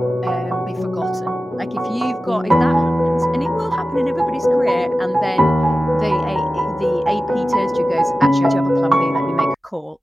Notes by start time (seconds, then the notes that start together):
Already playing: B2 F#5 C#6
0.00 B4
0.27 F#5 C#6
0.51 F#5 C#6
0.77 F#3
1.02 F#5
1.26 F#5 C#6
1.51 B3 B4
1.76 F#5 C#6
2.01 F#5 C#6
2.26 F#3
2.50 E2 B5
2.73 G#5
2.98 B4
3.22 B5
3.45 A#5
3.72 B5
3.94 B4
4.19 G#5
4.43 B3 B4
4.68 B5
4.90 B4
5.14 G#5
5.38 D#2 B5
5.63 G#5
5.87 B4
6.11 B5
6.35 A#5
6.58 B5
6.82 B4
7.06 G#5
7.29 B3 B4
7.53 B5
7.74 B4
7.98 G#5
8.22 C#3 B5
8.45 E5
8.69 B4
8.92 C#6
9.15 B5
9.39 C#6